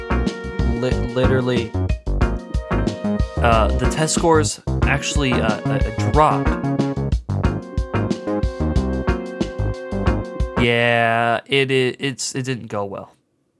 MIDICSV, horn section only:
0, 0, Header, 1, 2, 480
1, 0, Start_track
1, 0, Tempo, 654308
1, 1626, Time_signature, 4, 2, 24, 8
1, 7807, End_track
2, 0, Start_track
2, 0, Title_t, "Horn section"
2, 0, Program_c, 0, 61
2, 0, Note_on_c, 0, 58, 84
2, 0, Note_on_c, 0, 66, 87
2, 0, Note_on_c, 0, 70, 94
2, 1359, Note_off_c, 0, 66, 0
2, 1360, Note_off_c, 0, 70, 0
2, 1361, Note_off_c, 0, 58, 0
2, 1624, Note_on_c, 0, 72, 73
2, 1627, Note_on_c, 0, 70, 78
2, 1628, Note_on_c, 0, 75, 84
2, 3272, Note_off_c, 0, 72, 0
2, 3274, Note_off_c, 0, 70, 0
2, 3274, Note_off_c, 0, 75, 0
2, 3540, Note_on_c, 0, 68, 81
2, 3543, Note_on_c, 0, 70, 75
2, 3543, Note_on_c, 0, 73, 90
2, 5191, Note_off_c, 0, 68, 0
2, 5192, Note_off_c, 0, 73, 0
2, 5193, Note_off_c, 0, 70, 0
2, 5471, Note_on_c, 0, 72, 83
2, 5472, Note_on_c, 0, 60, 71
2, 5472, Note_on_c, 0, 66, 81
2, 7807, Note_off_c, 0, 60, 0
2, 7807, Note_off_c, 0, 66, 0
2, 7807, Note_off_c, 0, 72, 0
2, 7807, End_track
0, 0, End_of_file